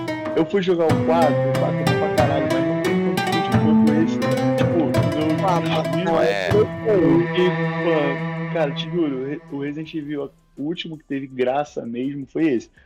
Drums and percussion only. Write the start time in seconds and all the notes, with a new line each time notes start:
0.25 darbuka tek, frame drum
0.73 darbuka ka
0.89 darbuka dum, frame drum
1.54 darbuka tek, frame drum
1.87 frame drum, darbuka dum
2.19 darbuka dum, frame drum
2.86 darbuka tek, frame drum
3.54 frame drum, darbuka dum
4.24 darbuka tek, frame drum
4.61 frame drum, darbuka dum
4.97 frame drum, darbuka dum
5.16 darbuka ka
5.35 darbuka ka
5.72 darbuka tek, frame drum
6.12 darbuka ka
6.50 frame drum, darbuka dum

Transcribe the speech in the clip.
Eu fui jogar o 4, o 4 é bom pra caralho, mas não tem tanto susto quanto esse. Tipo, tu vê os Ah, bichos vindo Não, é. sei. e, pô, cara, te juro, o Resident Evil, o último que teve graça mesmo foi esse.